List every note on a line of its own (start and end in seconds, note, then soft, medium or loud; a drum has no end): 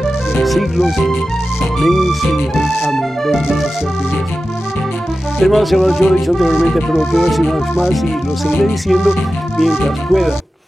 0.02 0.53 C2 medium
0.02 0.18 D5 medium
0.02 high conga soft
0.02 long guiro medium
0.19 0.33 C5 medium
0.19 low conga medium
0.34 0.56 C4 medium
0.34 0.57 E4 medium
0.34 0.57 G4 medium
0.34 0.65 C5 medium
0.34 high conga loud
0.34 short guiro medium
0.50 high conga medium
0.50 short guiro medium
0.66 0.91 E2 loud
0.66 long guiro medium
0.82 0.97 G5 medium
0.82 high conga soft
0.96 1.22 E2 medium
0.96 1.19 C4 medium
0.96 1.19 E4 medium
0.96 1.19 G4 medium
0.96 1.28 C6 medium
0.96 high conga medium
0.96 low conga medium
0.96 short guiro medium
1.14 short guiro medium
1.28 1.79 A#1 loud
1.28 1.44 A#5 medium
1.28 high conga soft
1.28 long guiro medium
1.43 1.74 C6 medium
1.60 1.82 D4 medium
1.60 1.83 F4 medium
1.60 1.83 A#4 medium
1.60 high conga loud
1.60 short guiro medium
1.75 2.37 D6 loud
1.75 high conga medium
1.75 short guiro medium
1.91 2.17 D2 loud
1.91 long guiro medium
2.08 high conga soft
2.22 2.48 D2 medium
2.22 2.45 D4 medium
2.22 2.45 F4 medium
2.22 2.46 C5 loud
2.22 high conga medium
2.22 short guiro medium
2.38 short guiro medium
2.49 2.51 G#5 medium
2.53 2.66 D2 loud
2.53 2.65 D4 medium
2.53 2.65 F4 loud
2.53 2.65 A4 loud
2.53 3.00 A5 loud
2.53 high conga loud
2.53 long guiro loud
3.01 3.17 F5 medium
3.17 3.33 D5 medium
3.33 3.45 D2 loud
3.33 3.44 D4 loud
3.33 3.44 F4 loud
3.33 3.44 A4 loud
3.33 3.49 F5 medium
3.33 high conga loud
3.33 long guiro loud
3.49 3.61 D2 medium
3.49 3.59 D4 loud
3.49 3.59 F4 loud
3.49 3.59 A4 medium
3.49 3.65 D5 medium
3.49 high conga loud
3.49 long guiro loud
3.65 3.80 F5 loud
3.81 4.31 F2 medium
3.81 4.26 G4 medium
3.81 long guiro medium
4.12 4.34 C4 medium
4.12 4.35 F4 medium
4.12 4.35 A4 medium
4.12 high conga medium
4.12 short guiro medium
4.28 4.44 F4 medium
4.28 high conga medium
4.28 short guiro medium
4.44 4.69 A2 medium
4.44 4.60 F4 medium
4.44 long guiro medium
4.61 4.74 G4 medium
4.75 5.00 A2 medium
4.75 4.98 C4 medium
4.75 4.98 F4 medium
4.75 4.90 G4 medium
4.75 4.98 A4 medium
4.75 high conga medium
4.75 short guiro medium
4.91 5.07 F4 medium
4.91 short guiro medium
5.07 5.58 C2 medium
5.07 5.14 E4 medium
5.07 long guiro medium
5.23 5.38 D4 medium
5.38 5.60 C4 medium
5.38 5.46 C4 medium
5.38 5.61 E4 medium
5.38 5.61 G4 medium
5.38 high conga medium
5.38 short guiro medium
5.54 5.69 E4 medium
5.54 high conga medium
5.54 short guiro medium
5.70 5.95 E2 medium
5.70 5.77 C4 medium
5.70 long guiro medium
5.86 6.01 D4 medium
6.01 6.27 E2 medium
6.01 6.24 C4 medium
6.01 6.24 E4 medium
6.01 6.24 G4 medium
6.01 high conga medium
6.01 short guiro medium
6.17 short guiro medium
6.33 6.83 A#1 medium
6.33 6.78 G4 loud
6.33 long guiro medium
6.64 6.86 A#3 medium
6.64 6.87 D4 medium
6.64 6.87 F4 medium
6.64 high conga medium
6.64 short guiro medium
6.80 6.95 F4 medium
6.80 high conga medium
6.80 short guiro medium
6.95 7.21 D2 medium
6.95 7.11 F4 medium
6.95 long guiro medium
7.12 7.41 A4 loud
7.27 7.52 D2 medium
7.27 7.50 A#3 medium
7.27 7.50 D4 medium
7.27 7.50 E4 medium
7.27 high conga medium
7.27 short guiro medium
7.43 7.58 G4 medium
7.43 short guiro medium
7.59 8.10 D2 medium
7.59 7.74 F4 loud
7.59 long guiro medium
7.77 7.84 D4 medium
7.90 8.12 A3 medium
7.90 8.08 C4 medium
7.90 8.12 D4 medium
7.90 8.13 F4 medium
7.90 high conga medium
7.90 short guiro medium
8.06 8.22 F4 medium
8.06 high conga medium
8.06 short guiro medium
8.22 8.47 F2 medium
8.22 8.38 C4 medium
8.22 long guiro medium
8.39 8.55 D4 medium
8.52 8.79 F2 medium
8.52 8.75 A3 medium
8.52 8.77 C4 medium
8.52 8.75 D4 medium
8.52 8.75 F4 medium
8.52 high conga medium
8.52 short guiro medium
8.69 short guiro medium
8.85 9.36 F2 medium
8.85 9.30 G4 medium
8.85 long guiro medium
9.16 9.38 A3 medium
9.16 9.39 C4 medium
9.16 9.39 F4 medium
9.16 high conga medium
9.16 short guiro medium
9.32 9.47 F4 medium
9.32 high conga medium
9.32 short guiro medium
9.48 9.73 A2 medium
9.48 9.63 F4 medium
9.48 long guiro medium
9.65 9.94 G4 loud
9.79 10.04 D2 medium
9.79 10.02 A3 medium
9.79 10.02 C4 medium
9.79 10.02 D4 medium
9.79 high conga medium
9.79 short guiro medium
9.96 10.11 F4 medium
9.96 short guiro medium
10.11 10.40 C2 medium
10.11 10.28 E4 medium
10.11 long guiro medium
10.29 10.36 D4 medium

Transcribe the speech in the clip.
de los siglos. Amén, Señor. Amén. Bendito sea mi Dios. Hermanos y hermanos, yo lo he dicho anteriormente, pero lo quiero decir una vez más y lo seguiré diciendo mientras pueda.